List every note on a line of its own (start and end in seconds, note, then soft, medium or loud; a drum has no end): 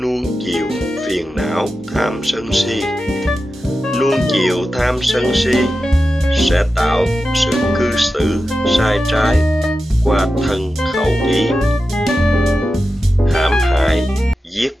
0.24 1.38 A#2 soft
0.24 1.38 G#3 soft
0.24 1.36 C4 soft
0.24 0.79 D#4 soft
0.24 1.38 A#4 soft
0.24 kick soft
0.24 open hi-hat soft
0.52 0.72 G#4 medium
0.52 closed hi-hat soft
0.69 0.99 A#4 medium
0.69 snare soft
0.69 open hi-hat soft
0.79 1.37 A#3 soft
0.79 1.37 D#4 soft
0.79 1.38 F4 soft
0.79 1.38 C5 soft
0.79 kick soft
0.79 open hi-hat soft
0.98 1.09 D#5 medium
1.09 closed hi-hat soft
1.35 1.93 A2 soft
1.35 1.94 G3 soft
1.35 1.93 C4 soft
1.35 kick soft
1.35 open hi-hat soft
1.39 1.95 D#4 soft
1.39 1.96 A4 soft
1.66 closed hi-hat soft
1.83 open hi-hat soft
1.92 2.50 D2 soft
1.92 2.51 D3 soft
1.92 2.51 C4 soft
1.92 2.52 F#4 soft
1.92 kick soft
1.92 open hi-hat soft
1.97 2.52 A#4 soft
2.23 closed hi-hat soft
2.49 3.64 G2 soft
2.49 3.05 G3 soft
2.49 3.07 D4 soft
2.49 3.66 F4 soft
2.49 kick soft
2.49 open hi-hat soft
2.54 3.66 A#4 medium
2.80 3.01 G#4 medium
2.80 closed hi-hat soft
2.97 3.27 A#4 medium
2.97 open hi-hat soft
3.07 3.63 G3 soft
3.07 3.65 C4 soft
3.07 3.64 D4 soft
3.07 3.66 G4 soft
3.07 kick soft
3.07 open hi-hat soft
3.25 3.33 D5 medium
3.25 kick soft
3.36 closed hi-hat soft
3.53 open hi-hat soft
3.63 4.21 C3 soft
3.63 4.21 G3 soft
3.63 4.22 D4 soft
3.63 4.21 D#4 soft
3.63 kick soft
3.63 open hi-hat soft
3.68 4.23 A#4 soft
3.84 4.10 C#5 medium
3.93 closed hi-hat soft
4.10 4.48 D#5 medium
4.10 open hi-hat soft
4.17 4.76 B2 soft
4.17 4.78 F#3 soft
4.21 4.79 D#4 soft
4.21 4.80 F4 soft
4.21 kick soft
4.21 open hi-hat soft
4.28 4.82 A4 medium
4.49 4.71 C#5 soft
4.49 closed hi-hat soft
4.65 4.85 B4 soft
4.79 5.33 A#1 medium
4.79 kick soft
4.79 open hi-hat soft
4.96 snare soft
5.07 5.54 A#3 medium
5.07 5.57 A#4 medium
5.07 closed hi-hat soft
5.24 5.34 G#3 medium
5.24 5.34 C4 medium
5.24 5.34 D4 medium
5.24 5.35 G4 medium
5.24 open hi-hat soft
5.35 5.89 F1 medium
5.35 kick soft
5.35 open hi-hat soft
5.52 5.63 G#3 medium
5.52 5.63 C4 medium
5.52 5.80 C4 soft
5.52 5.63 D4 medium
5.52 5.63 G4 medium
5.52 5.82 C5 medium
5.52 snare medium
5.52 ride medium
5.80 6.18 C#4 medium
5.80 6.19 C#5 medium
5.92 6.19 D#2 medium
5.92 kick soft
5.92 open hi-hat soft
6.20 6.47 C#2 medium
6.20 6.37 C#4 medium
6.20 6.38 C#5 medium
6.20 closed hi-hat soft
6.37 6.47 G3 medium
6.37 6.48 C4 soft
6.37 6.48 C#4 soft
6.37 6.48 F4 medium
6.37 snare soft
6.37 open hi-hat soft
6.49 7.03 A#1 medium
6.49 kick soft
6.49 open hi-hat soft
6.77 7.21 A#3 medium
6.77 7.21 A#4 medium
6.77 closed hi-hat soft
7.05 7.48 A#1 medium
7.05 kick soft
7.05 open hi-hat soft
7.23 7.50 C4 medium
7.23 7.50 C5 medium
7.35 closed hi-hat soft
7.51 7.89 D4 medium
7.51 7.89 D5 medium
7.51 muted upright bass stroke soft
7.51 snare medium
7.51 ride medium
7.61 8.05 F1 medium
7.61 7.77 G#3 medium
7.61 7.78 C4 medium
7.61 7.78 D4 soft
7.61 7.78 G4 medium
7.91 8.07 D4 medium
7.91 8.08 D5 medium
7.91 closed hi-hat soft
8.07 muted upright bass stroke soft
8.19 8.74 F1 medium
8.19 8.35 G#3 soft
8.19 8.35 C4 soft
8.19 8.35 D#4 soft
8.19 8.35 G4 medium
8.19 kick soft
8.19 open hi-hat soft
8.48 8.96 C4 medium
8.48 8.97 C5 medium
8.48 closed hi-hat soft
8.64 8.75 G#3 medium
8.64 8.75 C4 medium
8.64 8.75 D4 soft
8.64 8.75 F4 medium
8.76 9.30 A#1 medium
8.76 kick soft
8.76 open hi-hat soft
8.94 9.22 D4 medium
8.94 9.23 D5 medium
9.05 closed hi-hat soft
9.14 snare soft
9.23 9.59 D#4 medium
9.23 9.59 D#5 medium
9.23 snare soft
9.33 9.87 D#2 medium
9.33 kick soft
9.33 open hi-hat soft
9.61 9.78 D#4 medium
9.61 9.73 D#5 medium
9.61 closed hi-hat soft
9.79 open hi-hat soft
9.90 10.44 A#1 medium
9.90 kick soft
9.90 open hi-hat soft
10.07 10.33 C4 medium
10.07 10.34 C#4 medium
10.07 10.34 F4 medium
10.07 10.34 G4 medium
10.19 closed hi-hat soft
10.35 10.45 C4 medium
10.35 10.46 C#4 medium
10.35 10.46 F4 medium
10.35 10.46 G4 medium
10.35 snare soft
10.47 10.89 D#2 medium
10.47 kick soft
10.47 open hi-hat soft
10.75 10.92 C4 medium
10.75 10.93 C5 medium
10.75 closed hi-hat soft
10.93 11.07 A3 medium
10.93 11.08 A4 medium
10.93 open hi-hat soft
11.04 11.58 A#1 medium
11.04 11.51 A#3 medium
11.04 11.53 A#4 medium
11.04 kick soft
11.04 open hi-hat soft
11.20 11.47 C4 medium
11.20 11.47 C#4 medium
11.20 11.48 F4 medium
11.20 11.47 G4 medium
11.33 closed hi-hat soft
11.49 11.59 C4 medium
11.49 11.63 C#4 medium
11.49 11.59 D4 medium
11.49 11.59 G4 medium
11.49 11.60 G#4 medium
11.49 11.64 C#5 medium
11.61 12.03 A#1 medium
11.61 11.78 D4 medium
11.61 11.79 D5 medium
11.61 kick soft
11.61 open hi-hat soft
11.78 11.91 F3 soft
11.78 11.94 F4 soft
11.89 12.05 G#3 medium
11.89 12.08 G#4 medium
11.89 closed hi-hat soft
12.06 12.70 D4 medium
12.06 12.72 D5 medium
12.06 muted upright bass stroke soft
12.06 snare medium
12.06 ride medium
12.17 12.60 F1 medium
12.33 12.60 C4 medium
12.33 12.61 D4 medium
12.33 12.61 G4 medium
12.33 12.61 G#4 medium
12.46 closed hi-hat soft
12.62 12.73 B3 medium
12.62 12.73 D4 medium
12.62 12.73 F4 medium
12.62 12.73 G#4 medium
12.62 muted upright bass stroke soft
12.74 13.00 G1 medium
12.74 kick soft
12.74 open hi-hat soft
13.02 13.29 F#1 medium
13.02 closed hi-hat soft
13.19 13.29 B3 medium
13.19 13.29 D4 medium
13.19 13.30 F4 medium
13.19 13.30 G#4 medium
13.30 13.85 B1 medium
13.30 13.47 G4 medium
13.30 kick soft
13.30 open hi-hat soft
13.34 13.49 G5 medium
13.49 13.62 G#4 medium
13.49 13.65 G#5 medium
13.60 13.76 F4 medium
13.60 13.79 F5 medium
13.60 closed hi-hat soft
13.77 13.91 E4 medium
13.77 13.93 E5 medium
13.77 open hi-hat soft
13.88 14.33 C2 medium
13.88 14.05 D#4 medium
13.88 kick soft
13.88 open hi-hat soft
13.92 14.07 D#5 medium
14.06 14.20 G3 soft
14.06 14.20 G4 soft
14.16 14.33 A#3 medium
14.16 14.33 A#4 medium
14.16 closed hi-hat soft